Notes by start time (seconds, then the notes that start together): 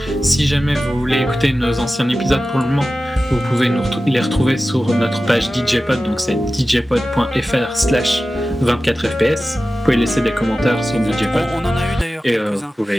Already playing: F1 A3
0.05 G#3 C4 D#4 G4, snare
0.23 F1, brush sweep, kick
0.75 D4, snare, hi-hat pedal
1.08 B1 G#3 C4 D4 F4
1.26 A#1 A#3, brush sweep, kick
1.63 A#3
1.77 D2, snare, hi-hat pedal
2.12 G3 A#3 C4 F4, snare
2.29 D#2 A#3, brush sweep, kick
2.80 C4, snare, hi-hat pedal
3.16 C4, kick, ride
3.32 A#2, brush sweep
3.67 G3 A#3 C4 F4
3.84 A2, snare, hi-hat pedal
4.19 F#3 A#3 C4 D#4, snare
4.35 G#2, brush sweep, kick
4.87 F#3 A#3 C4 F4, snare, hi-hat pedal
4.91 D4
5.23 C4, snare
5.39 D#2 G#3, brush sweep, kick
5.91 F#3, snare, hi-hat pedal
6.27 G#3 A#3 D#4 F4, snare
6.43 C#2, brush sweep, kick
6.95 C#4, snare, hi-hat pedal
7.31 C4
7.47 D2 A#3, brush sweep, kick
7.82 G#3 B3 E4 F4, kick
7.99 G#3, snare, hi-hat pedal
8.34 C#2 A#3 C#4 F4 G#4
8.51 D#2, brush sweep, kick
9.03 C#4, snare, hi-hat pedal
9.39 C4, snare
9.55 G#1 A#3, brush sweep, kick
9.91 A#3 C4 D#4 F#4
10.07 G#3, snare, hi-hat pedal
10.42 C4, snare
10.58 A#1 A3 C4 D4 F4, brush sweep, kick
11.10 C4, snare, hi-hat pedal
11.47 snare
11.63 F1 A#3, brush sweep, kick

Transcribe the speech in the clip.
Si jamais vous voulez écouter nos anciens épisodes pour le moment, vous pouvez nous les retrouver sur notre page DJpod, donc c'est djpod.fr slash 24 FPS. Vous pouvez laisser des commentaires sur DJpod. On, on, en a eu d'ailleurs euh, quelques-uns.